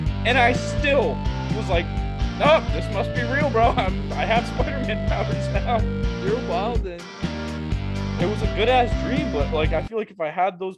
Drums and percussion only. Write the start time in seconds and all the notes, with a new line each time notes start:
0.06 kick, closed hi-hat
0.30 closed hi-hat
0.54 snare, closed hi-hat
0.78 kick, closed hi-hat
1.02 closed hi-hat
1.26 kick, closed hi-hat
1.50 snare, closed hi-hat
1.73 kick, closed hi-hat
1.97 kick, closed hi-hat
2.21 kick, closed hi-hat
2.45 snare, closed hi-hat
2.69 kick, closed hi-hat
2.92 closed hi-hat
3.16 snare, closed hi-hat
3.40 snare, closed hi-hat
3.64 kick, closed hi-hat
3.77 snare
3.88 kick, closed hi-hat
4.12 closed hi-hat
4.36 snare, closed hi-hat
4.60 kick, closed hi-hat
4.84 closed hi-hat
5.08 kick, closed hi-hat
5.31 snare, closed hi-hat
5.55 kick, closed hi-hat
5.79 kick, closed hi-hat
6.03 kick, closed hi-hat
6.27 snare, closed hi-hat
6.52 closed hi-hat
6.75 kick, closed hi-hat
6.99 closed hi-hat
7.23 snare, closed hi-hat
7.48 closed hi-hat
7.72 kick, closed hi-hat
7.96 closed hi-hat
8.20 snare, closed hi-hat
8.44 kick, closed hi-hat
8.68 closed hi-hat
8.92 kick, closed hi-hat
9.16 snare, closed hi-hat
9.40 kick, closed hi-hat
9.64 kick, closed hi-hat